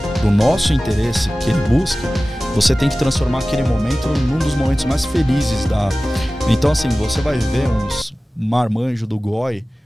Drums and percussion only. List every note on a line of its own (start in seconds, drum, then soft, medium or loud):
0.04 closed hi-hat medium
0.04 shaker soft
0.15 kick loud
0.15 snare loud
0.15 closed hi-hat medium
0.15 shaker soft
0.29 closed hi-hat soft
0.41 open hi-hat loud
0.41 ride medium
0.41 shaker medium
0.54 closed hi-hat medium
0.54 shaker soft
0.65 kick loud
0.65 closed hi-hat medium
0.65 shaker soft
0.90 kick medium
0.90 open hi-hat loud
0.90 ride medium
0.90 shaker medium
1.04 snare soft
1.04 closed hi-hat medium
1.04 shaker soft
1.15 kick loud
1.15 snare loud
1.15 closed hi-hat medium
1.15 shaker soft
1.41 open hi-hat loud
1.41 ride medium
1.41 shaker medium
1.54 closed hi-hat medium
1.54 shaker soft
1.65 kick loud
1.65 closed hi-hat medium
1.65 shaker soft
1.79 closed hi-hat soft
1.79 shaker soft
1.91 open hi-hat loud
1.91 ride medium
1.91 shaker medium
2.04 closed hi-hat soft
2.04 shaker soft
2.15 kick loud
2.15 snare loud
2.15 closed hi-hat medium
2.15 shaker soft
2.29 closed hi-hat soft
2.41 open hi-hat loud
2.41 ride medium
2.41 shaker medium
2.54 closed hi-hat soft
2.54 shaker soft
2.65 kick loud
2.65 closed hi-hat medium
2.65 shaker soft
2.79 closed hi-hat soft
2.91 open hi-hat loud
2.91 ride medium
2.91 shaker medium
3.04 closed hi-hat medium
3.04 shaker soft
3.15 kick loud
3.15 snare loud
3.15 closed hi-hat medium
3.15 shaker soft
3.41 open hi-hat loud
3.41 ride medium
3.41 shaker medium
3.54 closed hi-hat medium
3.54 shaker soft
3.65 kick loud
3.65 closed hi-hat medium
3.65 shaker soft
3.79 shaker soft
3.90 open hi-hat loud
3.90 ride medium
3.90 shaker medium
4.04 closed hi-hat medium
4.04 shaker soft
4.15 kick loud
4.15 snare loud
4.15 closed hi-hat medium
4.15 shaker soft
4.29 closed hi-hat soft
4.41 open hi-hat loud
4.41 ride medium
4.41 shaker medium
4.54 closed hi-hat soft
4.54 shaker soft
4.65 kick loud
4.65 closed hi-hat medium
4.65 shaker soft
4.90 kick medium
4.90 open hi-hat loud
4.90 ride medium
4.90 shaker medium
5.04 snare soft
5.04 closed hi-hat medium
5.04 shaker soft
5.15 kick loud
5.15 snare loud
5.15 closed hi-hat medium
5.15 shaker soft
5.41 open hi-hat loud
5.41 ride medium
5.41 shaker medium
5.54 closed hi-hat soft
5.54 shaker soft
5.65 kick loud
5.65 closed hi-hat medium
5.65 shaker soft
5.79 shaker soft
5.91 open hi-hat loud
5.91 ride medium
5.91 shaker medium
6.04 closed hi-hat medium
6.04 shaker soft
6.15 kick loud
6.15 snare loud
6.15 closed hi-hat medium
6.15 shaker soft
6.29 closed hi-hat soft
6.41 open hi-hat loud
6.41 ride medium
6.41 shaker medium
6.54 closed hi-hat medium
6.54 shaker soft
6.65 kick loud
6.65 closed hi-hat medium
6.65 shaker soft
6.91 open hi-hat loud
6.91 ride medium
6.91 shaker medium
7.04 closed hi-hat medium
7.04 shaker soft
7.15 kick loud
7.15 snare loud
7.15 closed hi-hat medium
7.15 shaker soft
7.41 open hi-hat loud
7.41 ride medium
7.41 shaker medium
7.54 closed hi-hat medium
7.54 shaker soft
7.65 kick loud
7.65 closed hi-hat medium
7.65 shaker soft
7.79 shaker soft
7.91 open hi-hat loud
7.91 ride medium
7.91 shaker medium